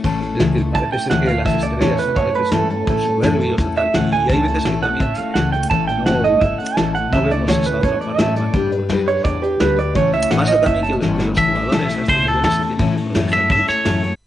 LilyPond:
<<
  \new Staff \with { instrumentName = "Pedal steel guitar" } { \time 4/4 \key a \mixolydian \tempo 4 = 169 r2 a''8 g''8 fis''8 f''8 | e''8 d''8 cis''8 b'8 cis''8 b'8 a'8 a'8~ | a'2 r8 e''8 fis''8 gis''8 | a''4. fis''8 e''8 f''8 fis''8 g''8 |
a''8 g''8 fis''8 dis''8 e''8 fis''8 a''8 fis''8 | e''8 d''8 cis''8 b'8 cis''8 d''8 e''8 d''8~ | d''8 r4 cis''8 d''8 g'8 b'8 d''8 | cis''8 e''8 fis''8 dis''8 e''8 a''8 r4 |
r1 | r1 | }
  \new Staff \with { instrumentName = "Clean electric guitar" } { \time 4/4 \key a \mixolydian r1 | r1 | r1 | r1 |
r1 | r1 | r1 | r1 |
e''2 c''8 a'8 a'8 r8 | r4. e''8 e''8 cis''4. | }
  \new Staff \with { instrumentName = "Steel-string acoustic guitar" } { \time 4/4 \key a \mixolydian <a, e a cis' e' a'>8 <a cis' e' a'>8 <a, e a cis' e' a'>8 <a cis' e' a'>8 <a cis' e' a'>8 <a cis' e' a'>8 <a, e a cis' e' a'>8 <a cis' e' a'>8 | <a, e a cis' e' a'>8 <a cis' a'>8 <a, e a cis' e' a'>8 <a cis' e' a'>8 <a cis' e' a'>8 <a cis' e' a'>8 <a, e a cis' e' a'>8 <a cis' e' a'>8 | <a, e a cis' e' a'>8 <a cis' e' a'>8 <a, e a cis' e' a'>8 <a cis' e' a'>8 <a cis' e' a'>8 <a cis' a'>8 <a, e a cis' e' a'>8 <a cis' e' a'>8 | <a, e a cis' e' a'>8 <a cis' e' a'>8 <a, e a cis' e' a'>8 <a cis' e' a'>8 <a cis' e' a'>8 <a cis' e' a'>8 <a, e a cis' e' a'>8 <a cis' e' a'>8 |
<a, e a cis' e' a'>8 <a cis' e' a'>8 <a, e a cis' e' a'>8 <a cis' e' a'>8 <a cis' e' a'>8 <a cis' e' a'>8 <a, e a cis' e' a'>8 <a cis' e' a'>8 | <a, e a cis' e' a'>8 <a cis' e' a'>8 <a, e a cis' e' a'>8 <a cis' e' a'>8 <a cis' e' a'>8 <a cis' e' a'>8 <a, e a cis' e' a'>8 <a cis' e' a'>8 | <g d' g' b'>8 <d' g' b'>8 <g d' g' b'>8 <d' g' b'>8 <g d' g' b'>8 <d' g' b'>8 <g d' g' b'>8 <d' g' b'>8 | <a, e a cis' e' cis''>8 <a cis' e' cis''>8 <a, e a cis' e' cis''>8 <a cis' e' cis''>8 <a cis' e' cis''>8 <a cis' e' cis''>8 <a, e a cis' e' cis''>8 <a cis' e' cis''>8 |
<a, e a cis' e' a'>8 <a cis' e' a'>8 <a, e a cis' e' a'>8 <a cis' e' a'>8 <a cis' e' a'>8 <a cis' e' a'>8 <a, e a cis' e' a'>8 <a cis' e' a'>8 | <a, e a cis' e' a'>8 <a cis' e' a'>8 <a, e a cis' e' a'>8 <a cis' e' a'>8 <a cis' e' a'>8 <a cis' e' a'>8 <a, e a cis' e' a'>8 <a cis' e' a'>8 | }
  \new Staff \with { instrumentName = "Upright bass" } { \clef bass \time 4/4 \key a \mixolydian a,,4 cis,4 e,8 r8 d,4 | cis,4 e,4 fis,4 g,4 | a,4 fis,4 e,4 d,4 | cis,4 b,,4 a,,8 r8 cis,4 |
a,,4 fis,,4 g,,8 r8 a,,4 | cis,4 d,4 e,4 a,4 | g,4 fis,4 e,4 d,4 | cis,4 a,,4 fis,,4 g,,4 |
a,,4 b,,4 cis,4 e,4 | a,4 fis,4 g,8 r8 fis,4 | }
  \new DrumStaff \with { instrumentName = "Drums" } \drummode { \time 4/4 <cymc bd>8 hh8 <hh sn>8 hh8 <hh bd>8 hh8 <hh sn>8 hh8 | <hh bd>8 hh8 <hh sn>8 hh8 <hh bd>8 hh8 <hh sn>8 hh8 | <hh bd>8 hh8 <hh sn>8 hh8 <hh bd>8 hh8 <hh sn>8 hh8 | <hh bd>8 hh8 <hh sn>8 hh8 <hh bd>8 hh8 <hh sn>8 hh8 |
<hh bd>8 hh8 <hh sn>8 hh8 <hh bd>8 hh8 <hh sn>8 hh8 | <hh bd>8 hh8 <hh sn>8 hh8 <hh bd>8 hh8 <hh sn>8 hh8 | <hh bd>8 hh8 <hh sn>8 hh8 <hh bd>8 hh8 <hh sn>8 hh8 | <hh bd>8 hh8 <hh sn>8 hh8 <hh bd>8 hh8 sn8 sn8 |
<bd cymr>8 cymr8 <cymr sn>8 cymr8 <bd cymr>8 cymr8 <cymr sn>8 cymr8 | <bd cymr>8 cymr8 <cymr sn>8 cymr8 <bd cymr>8 cymr8 <cymr sn>8 cymr8 | }
>>